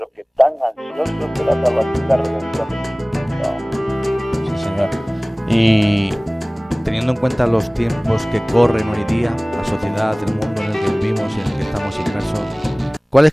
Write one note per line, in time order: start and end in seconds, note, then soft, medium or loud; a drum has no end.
0.77 0.90 C3 medium
0.77 0.91 A3 medium
0.77 0.90 C4 medium
0.91 1.35 E3 medium
0.91 1.36 C4 medium
0.91 1.35 E4 medium
1.05 1.47 A1 medium
1.05 1.18 E3 medium
1.05 1.18 E4 medium
1.05 1.18 E5 medium
1.05 high bongo medium
1.05 high conga soft
1.05 maracas medium
1.20 1.45 G3 medium
1.20 1.45 G4 medium
1.20 1.45 A4 medium
1.20 high conga soft
1.20 maracas soft
1.35 1.63 G3 medium
1.35 1.64 E4 medium
1.35 1.63 G4 loud
1.35 high bongo medium
1.35 high conga loud
1.35 maracas medium
1.50 1.92 E2 medium
1.50 1.62 E3 medium
1.50 1.62 E4 medium
1.50 1.63 E5 medium
1.50 maracas soft
1.65 1.77 G3 medium
1.65 1.78 G3 medium
1.65 1.79 E4 medium
1.65 1.78 G4 medium
1.65 1.78 A4 medium
1.65 high bongo medium
1.65 high conga soft
1.65 maracas medium
1.79 2.04 G3 medium
1.79 2.08 G3 medium
1.79 2.08 E4 medium
1.79 2.08 G4 medium
1.79 2.04 G4 medium
1.79 2.05 A4 medium
1.79 high conga soft
1.79 maracas soft
1.94 2.63 E2 medium
1.94 high bongo medium
1.94 low bongo medium
1.94 high conga medium
1.94 maracas medium
2.10 2.34 E3 medium
2.10 2.40 G#3 medium
2.10 2.39 E4 medium
2.10 2.35 E4 medium
2.10 2.40 G#4 loud
2.10 2.35 E5 medium
2.10 high conga medium
2.10 maracas soft
2.25 high bongo medium
2.25 high conga soft
2.25 maracas medium
2.40 2.54 E3 medium
2.40 2.64 G#3 medium
2.40 2.54 C4 medium
2.40 2.54 E4 medium
2.40 2.64 G#4 medium
2.40 2.64 B4 medium
2.40 high bongo soft
2.40 high conga soft
2.40 maracas soft
2.54 2.70 D3 medium
2.54 2.70 B3 medium
2.54 2.70 D4 medium
2.54 high bongo medium
2.54 high conga loud
2.54 maracas medium
2.68 2.97 B1 medium
2.68 2.93 E3 medium
2.68 2.97 E3 medium
2.68 2.97 C4 medium
2.68 2.93 E4 medium
2.68 2.97 E4 loud
2.68 2.93 E5 medium
2.68 high conga soft
2.68 maracas soft
2.84 high bongo medium
2.84 high conga soft
2.84 maracas medium
2.98 3.13 B1 medium
2.98 3.23 G#3 medium
2.98 3.24 G#4 medium
2.98 3.24 B4 medium
2.98 high bongo soft
2.98 high conga soft
2.98 maracas soft
3.13 3.83 A1 medium
3.13 3.21 D3 medium
3.13 3.21 B3 medium
3.13 3.21 D4 medium
3.13 high bongo medium
3.13 low bongo medium
3.13 high conga medium
3.13 maracas medium
3.27 3.70 E3 medium
3.27 3.41 E3 medium
3.27 3.71 C4 medium
3.27 3.70 E4 medium
3.27 3.41 E4 medium
3.27 3.42 E5 medium
3.27 high bongo soft
3.27 high conga medium
3.27 maracas soft
3.43 3.56 E3 medium
3.43 3.56 E4 medium
3.43 3.57 E5 medium
3.43 high bongo medium
3.43 high conga soft
3.43 maracas medium
3.58 3.83 G3 medium
3.58 3.83 G4 medium
3.58 3.84 A4 medium
3.58 high conga soft
3.58 maracas soft
3.72 4.02 G3 medium
3.72 4.02 E4 medium
3.72 4.02 G4 loud
3.72 high bongo medium
3.72 high conga medium
3.72 maracas medium
3.87 4.29 C2 medium
3.87 4.01 E3 medium
3.87 4.01 E4 medium
3.87 4.01 E5 medium
3.87 maracas soft
4.03 4.15 G3 medium
4.03 4.17 G3 medium
4.03 4.17 E4 medium
4.03 4.17 G4 medium
4.03 4.16 G4 medium
4.03 4.16 A4 medium
4.03 high bongo medium
4.03 high conga soft
4.03 maracas medium
4.17 4.42 G3 medium
4.17 4.46 G3 medium
4.17 4.46 E4 medium
4.17 4.42 G4 medium
4.17 4.46 G4 medium
4.17 4.42 A4 medium
4.17 high conga soft
4.17 maracas soft
4.32 5.02 E2 medium
4.32 high bongo medium
4.32 low bongo medium
4.32 high conga medium
4.32 maracas medium
4.47 4.77 E3 medium
4.47 4.72 E3 medium
4.47 4.77 B3 medium
4.47 4.77 E4 medium
4.47 4.72 E4 medium
4.47 4.72 E5 medium
4.47 high conga medium
4.47 maracas soft
4.62 high bongo medium
4.62 high conga soft
4.62 maracas medium
4.77 5.19 E3 medium
4.77 5.02 G#3 medium
4.77 5.19 C4 medium
4.77 5.19 E4 medium
4.77 5.02 G#4 medium
4.77 5.02 B4 medium
4.77 high bongo soft
4.77 high conga soft
4.77 maracas soft
4.92 high bongo medium
4.92 high conga loud
4.92 maracas medium
5.07 5.35 B1 medium
5.07 5.32 E3 medium
5.07 5.32 E4 medium
5.07 5.32 E5 medium
5.07 high conga soft
5.07 maracas soft
5.22 high bongo medium
5.22 high conga soft
5.22 maracas medium
5.37 5.51 B1 medium
5.37 5.62 G#3 medium
5.37 5.62 G#4 medium
5.37 5.62 B4 medium
5.37 high bongo soft
5.37 high conga soft
5.37 maracas soft
5.51 6.21 A1 medium
5.51 high bongo medium
5.51 low bongo medium
5.51 high conga medium
5.51 maracas medium
5.66 5.79 E3 medium
5.66 5.80 E4 medium
5.66 5.79 E5 medium
5.66 high bongo soft
5.66 high conga medium
5.66 maracas soft
5.81 5.94 E3 medium
5.81 5.94 E4 medium
5.81 5.94 E5 medium
5.81 high bongo medium
5.81 high conga soft
5.81 maracas medium
5.96 6.22 G3 medium
5.96 6.22 G4 medium
5.96 6.22 A4 medium
5.96 high conga soft
5.96 maracas soft
6.11 high bongo medium
6.11 high conga medium
6.11 maracas medium
6.26 6.68 E2 medium
6.26 6.39 E3 medium
6.26 6.39 E4 medium
6.26 6.39 E5 medium
6.26 maracas soft
6.41 6.54 G3 medium
6.41 6.54 G4 medium
6.41 6.54 A4 medium
6.41 high bongo medium
6.41 high conga soft
6.41 maracas medium
6.56 6.81 G3 medium
6.56 6.81 G4 medium
6.56 6.82 A4 medium
6.56 high conga soft
6.56 maracas soft
6.70 7.39 E2 medium
6.70 high bongo medium
6.70 low bongo medium
6.70 high conga medium
6.70 maracas medium
6.86 7.10 E3 medium
6.86 7.10 E4 medium
6.86 7.11 E5 medium
6.86 high conga medium
6.86 maracas soft
7.01 high bongo medium
7.01 high conga soft
7.01 maracas medium
7.15 7.40 G#3 medium
7.15 7.40 G#4 medium
7.15 7.40 B4 medium
7.15 high bongo soft
7.15 high conga soft
7.15 maracas soft
7.30 high bongo medium
7.30 high conga medium
7.30 maracas medium
7.45 7.73 B1 medium
7.45 7.70 E3 medium
7.45 7.70 E4 medium
7.45 7.70 E5 medium
7.45 high conga soft
7.45 maracas soft
7.60 high bongo medium
7.60 high conga soft
7.60 maracas medium
7.74 7.89 B1 medium
7.74 8.00 G#3 medium
7.74 8.00 G#4 medium
7.74 8.00 B4 medium
7.74 high bongo soft
7.74 high conga soft
7.74 maracas soft
7.89 8.58 A1 medium
7.89 7.98 D3 medium
7.89 7.98 B3 medium
7.89 7.98 D4 medium
7.89 high bongo medium
7.89 low bongo medium
7.89 high conga medium
7.89 maracas medium
8.04 8.17 E3 medium
8.04 8.47 E3 medium
8.04 8.47 C4 medium
8.04 8.17 E4 medium
8.04 8.47 E4 medium
8.04 8.17 E5 medium
8.04 high bongo soft
8.04 high conga medium
8.04 maracas soft
8.19 8.32 E3 medium
8.19 8.32 E4 medium
8.19 8.32 E5 medium
8.19 high bongo medium
8.19 high conga soft
8.19 maracas medium
8.34 8.59 G3 medium
8.34 8.59 G4 medium
8.34 8.59 A4 medium
8.34 high conga soft
8.34 maracas soft
8.49 8.77 G3 loud
8.49 8.78 E4 medium
8.49 8.77 G4 loud
8.49 high bongo medium
8.49 high conga loud
8.49 maracas medium
8.63 9.05 E2 medium
8.63 8.76 E3 medium
8.63 8.76 E4 medium
8.63 8.76 E5 medium
8.63 maracas soft
8.78 8.91 G3 medium
8.78 8.93 G3 medium
8.78 8.93 E4 medium
8.78 8.91 G4 medium
8.78 8.93 G4 loud
8.78 8.91 A4 medium
8.78 high bongo medium
8.78 high conga soft
8.78 maracas medium
8.93 9.17 G3 medium
8.93 9.23 A3 medium
8.93 9.23 C4 medium
8.93 9.18 G4 medium
8.93 9.18 A4 medium
8.93 high conga soft
8.93 maracas soft
9.08 9.77 E2 medium
9.08 high bongo medium
9.08 low bongo medium
9.08 high conga medium
9.08 maracas medium
9.22 10.38 D3 medium
9.22 9.47 E3 medium
9.22 10.38 B3 medium
9.22 10.38 D4 medium
9.22 9.47 E4 medium
9.22 9.48 E5 medium
9.22 high conga medium
9.22 maracas soft
9.38 high bongo medium
9.38 high conga soft
9.38 maracas medium
9.52 9.77 G#3 medium
9.52 9.77 G#4 medium
9.52 9.77 B4 medium
9.52 high bongo medium
9.52 high conga soft
9.52 maracas soft
9.67 high bongo medium
9.67 high conga medium
9.67 maracas medium
9.82 10.24 G#2 medium
9.82 10.07 E3 medium
9.82 10.07 E4 medium
9.82 10.07 E5 medium
9.82 low bongo medium
9.82 high conga soft
9.82 maracas soft
9.97 low bongo medium
9.97 high conga soft
9.97 maracas medium
10.12 10.37 G#3 medium
10.12 10.37 G#4 medium
10.12 10.37 B4 medium
10.12 low bongo medium
10.12 high conga soft
10.12 maracas soft
10.26 10.96 A2 medium
10.26 low bongo medium
10.26 high conga medium
10.26 maracas medium
10.42 10.54 E3 medium
10.42 10.54 E4 medium
10.42 10.54 E5 medium
10.42 low bongo loud
10.42 high conga medium
10.42 maracas soft
10.57 10.81 E3 medium
10.57 10.64 A3 medium
10.57 10.81 E4 medium
10.57 10.64 E4 medium
10.57 10.64 A4 loud
10.57 10.81 E5 medium
10.57 high bongo medium
10.57 high conga soft
10.57 long guiro medium
10.57 maracas medium
10.72 11.14 G3 medium
10.72 11.14 E4 medium
10.72 11.14 G4 loud
10.72 high conga soft
10.72 maracas soft
10.86 11.11 G3 medium
10.86 11.11 G4 medium
10.86 11.11 A4 medium
10.86 high bongo medium
10.86 high conga loud
10.86 short guiro medium
10.86 maracas medium
11.01 11.43 A2 loud
11.01 short guiro medium
11.01 maracas soft
11.16 11.29 E3 medium
11.16 11.47 E3 medium
11.16 11.47 C4 medium
11.16 11.29 E4 medium
11.16 11.47 E4 loud
11.16 11.29 E5 medium
11.16 high bongo medium
11.16 high conga soft
11.16 long guiro medium
11.16 maracas medium
11.31 11.55 G3 medium
11.31 11.56 G4 medium
11.31 11.56 A4 medium
11.31 high conga soft
11.31 maracas soft
11.46 12.15 D2 medium
11.46 11.61 C3 medium
11.46 11.61 A3 medium
11.46 11.61 C4 medium
11.46 high bongo medium
11.46 low bongo medium
11.46 high conga medium
11.46 short guiro medium
11.46 maracas medium
11.61 11.69 C3 medium
11.61 11.85 D3 medium
11.61 11.69 A3 medium
11.61 11.69 C4 medium
11.61 11.85 D4 medium
11.61 11.86 D5 medium
11.61 high conga medium
11.61 short guiro medium
11.61 maracas soft
11.75 11.84 D3 medium
11.75 11.84 A3 medium
11.75 11.84 D4 medium
11.75 high bongo medium
11.75 high conga soft
11.75 long guiro medium
11.75 maracas medium
11.91 12.19 D3 medium
11.91 12.03 F#3 medium
11.91 12.19 B3 medium
11.91 12.19 D4 medium
11.91 12.04 F#4 medium
11.91 12.03 A4 medium
11.91 high bongo soft
11.91 high conga soft
11.91 maracas soft
12.05 12.18 D3 medium
12.05 12.18 D4 medium
12.05 12.18 D5 medium
12.05 high bongo medium
12.05 high conga loud
12.05 short guiro medium
12.05 maracas medium
12.19 12.61 A1 medium
12.19 12.51 E3 medium
12.19 12.44 F#3 medium
12.19 12.51 C4 medium
12.19 12.51 E4 loud
12.19 12.45 F#4 medium
12.19 12.45 A4 medium
12.19 high conga soft
12.19 short guiro medium
12.19 maracas soft
12.35 high bongo medium
12.35 high conga soft
12.35 long guiro medium
12.35 maracas medium
12.50 12.74 F#3 medium
12.50 12.78 F#3 medium
12.50 12.78 D4 medium
12.50 12.74 F#4 medium
12.50 12.78 F#4 medium
12.50 12.75 A4 medium
12.50 high bongo soft
12.50 high conga soft
12.50 maracas soft
12.64 12.97 B1 medium
12.64 high bongo medium
12.64 low bongo medium
12.64 high conga medium
12.64 short guiro medium
12.64 maracas medium
12.79 12.92 D3 medium
12.79 12.92 D4 medium
12.79 12.92 D5 medium
12.79 high bongo soft
12.79 high conga medium
12.79 short guiro medium
12.79 maracas soft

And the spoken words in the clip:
los que están ansiosos de la salvación y la redención de Jesucristo. Sí, señor. Y teniendo en cuenta los tiempos que corren hoy día, la sociedad, el mundo en el que vivimos y en el que estamos inmersos, ¿cuáles